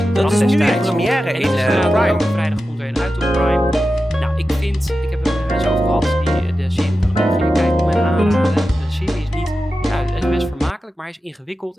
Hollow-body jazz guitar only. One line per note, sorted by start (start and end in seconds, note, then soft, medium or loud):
0.00 0.17 A#3 medium
0.00 0.17 A#4 medium
0.15 0.29 G3 medium
0.15 0.29 G4 medium
0.31 0.66 G#3 medium
0.31 0.66 G#4 medium
1.09 1.43 A#4 medium
1.46 1.81 C5 medium
1.85 2.19 D#5 medium
2.23 2.45 C#5 medium
2.99 3.33 A#4 medium
3.36 3.71 C#5 medium
3.75 4.10 D#5 loud
4.14 4.36 C#5 medium
4.90 5.24 A#4 medium
5.27 5.62 C#5 medium
5.66 6.00 D#5 loud
6.05 6.19 C5 loud
7.19 7.53 D#4 medium
7.19 7.53 D#5 medium
7.57 7.91 C4 medium
7.57 7.91 C5 medium
7.95 8.18 A#3 medium
7.95 8.18 A#4 medium
8.18 8.31 G#3 medium
8.18 8.31 G#4 medium
8.34 8.48 C4 medium
8.34 8.48 C5 medium
10.21 10.43 F#3 medium
10.21 10.44 C4 medium
10.21 10.44 F4 medium